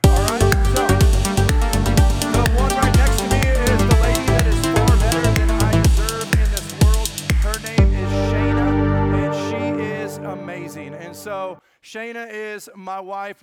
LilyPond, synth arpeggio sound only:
\new Staff \with { instrumentName = "Synth arpeggio sound" } { \time 4/4 \key g \dorian \tempo 4 = 124 <g' g''>16 <d' d''>16 <bes bes'>16 <a a'>16 <g g'>16 <g' g''>16 <d' d''>16 <bes bes'>16 <a a'>16 r16 <g g'>16 <g' g''>16 <d' d''>16 <bes bes'>16 <a a'>16 <g g'>16 | <g' g''>16 r16 <d' d''>16 <bes bes'>16 <a a'>16 <g g'>16 <g' g''>16 <d' d''>16 <bes bes'>16 <a a'>16 <g g'>16 <g' g''>16 <d' d''>16 <bes bes'>16 <a a'>16 <g g'>16 | <e' e''>16 <c' c''>16 <a a'>16 <g g'>16 <e e'>16 <e' e''>16 <c' c''>16 <a a'>16 <g g'>16 r16 <e e'>16 <e' e''>16 <c' c''>16 <a a'>16 <g g'>16 <e e'>16 | r1 |
g8 r2. r8 | r1 | }